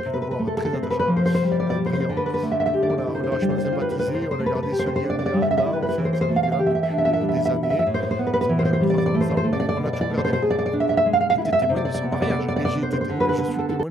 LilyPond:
\new Staff \with { instrumentName = "Nylon-string guitar" } { \time 3/4 \key c \major \tempo 4 = 93 << { r32 b'32 b'32 b'32 r32 a'32 a'32 a'32 r32 b'32 b'32 b'32 r32 c''32 c''32 c''32 r32 d''32 d''32 d''32 r32 c''32 c''32 c''32 | r32 b'32 b'32 b'32 r32 e''32 e''32 e''32 r32 d''32 d''32 d''32 r32 c''32 c''32 c''32 r32 c''32 c''32 c''32 r32 b'32 b'32 b'32 | r32 c''32 c''32 c''32 r32 b'32 b'32 b'32 r32 c''32 c''32 c''32 r32 d''32 d''32 d''32 r32 e''32 e''32 e''32 r32 b'32 b'32 b'32 | r32 c''32 c''32 c''32 r32 f''32 f''32 f''32 r32 e''32 e''32 e''32 r32 e''32 e''32 e''32 r32 e''32 e''32 e''32 r32 e''32 e''32 e''32 |
\key a \minor r32 c''32 c''32 c''32 r32 b'32 b'32 b'32 r32 c''32 c''32 c''32 r32 d''32 d''32 d''32 r32 c''32 c''32 c''32 r32 d''32 d''32 d''32 | r32 d''32 d''32 d''32 r32 c''32 c''32 c''32 r32 d''32 d''32 d''32 r32 e''32 e''32 e''32 r32 f''32 f''32 f''32 r32 e''32 e''32 e''32 | r32 d''32 d''32 d''32 r32 d''32 d''32 d''32 r32 d''32 d''32 d''32 r32 c''32 c''32 c''32 r32 b'32 b'32 b'32 r32 a'32 a'32 a'32 | } \\ { c8 a8 c'8 f8 g8 g8 | d8 a8 g'8 e'8 g8 f'8 | c8 a8 g'8 d'8 g8 e'8 | e8 a8 g'8 d'8 g8 e'8 |
a,8 b8 e8 g8 a8 a8 | b,8 a8 gis'8 d'8 gis8 e'8 | c8 b8 a'8 d'8 d8 b8 | } >> }